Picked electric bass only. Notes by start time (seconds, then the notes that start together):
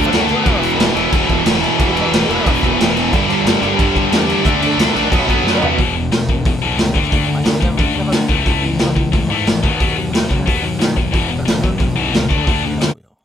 0.12 D2
0.46 E1
0.78 E1
0.95 E1
1.12 E1
1.29 E1
1.44 E1
1.79 E1
2.12 E1
2.29 E1
2.46 E1
2.63 E1
2.79 E1
3.13 G1
3.44 G1
3.62 G1
3.79 G1
3.95 G1
4.12 E2
4.45 D2
4.77 D2
4.95 A#1
5.11 B1
5.29 B1
5.44 F#2
5.79 E1
6.11 E1
6.45 E1
6.62 B1
6.78 C#2
6.95 D2
7.12 D2
7.45 D2
7.62 B1
7.78 D2
7.95 D2
8.12 D3
8.29 C#2
8.46 C#2
8.80 C#2
9.13 C#2
9.29 G#2
9.46 G#1
9.64 D#2
9.81 D#2
10.11 D#2
10.30 C#2
10.47 D#2
10.62 D#2
10.79 D#3
10.97 D#2
11.13 E1
11.47 E1
11.80 E1
11.96 B1
12.13 C#2
12.30 D2
12.47 D2
12.81 D2